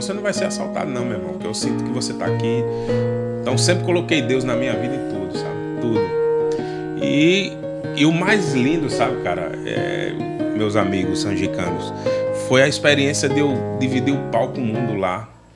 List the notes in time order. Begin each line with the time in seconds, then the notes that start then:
Already playing: G#3 B3 F#4 B4
0.15 F#4
0.35 G#3 D#5
0.79 F#4
0.99 F#3
1.40 G#3
1.61 A#2 A#3 D4 G#4
2.25 A#2 A#4
2.67 G#4
2.87 A#2 B4
3.49 A#2 G#4
3.91 G#4
4.10 D#3 D#4 F#4 C#5
4.53 C#5
4.72 D#3 F#4
5.14 D#4
5.34 D#3 G#4
5.77 D#4
5.95 D#3 A#4
6.40 F#4
6.58 D#3 F#4
7.01 C#5
7.21 D#3
7.63 C#5
7.84 D#3
8.27 F#4 G#4
8.47 D#3
8.91 F#4 C#5
9.13 D#3
9.76 D#3 F4
10.20 F4
10.39 D#3 D#4
10.81 F4
11.03 D#3
11.45 C#5
11.64 G#2 D#3 C4 F#4 A4
12.06 C5
12.27 G#2
12.88 G#2
13.30 G#4
13.49 G#2
13.92 F#4
14.11 C#3 G#3
14.54 G#3
14.74 C#3 F4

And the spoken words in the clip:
Você não vai ser assaltado, não, meu irmão, porque eu sinto que você está aqui. Então sempre coloquei Deus na minha vida em tudo, sabe? Tudo. E, e o mais lindo, sabe, cara, é, meus amigos sangicanos, foi a experiência de eu dividir o palco com o mundo lá.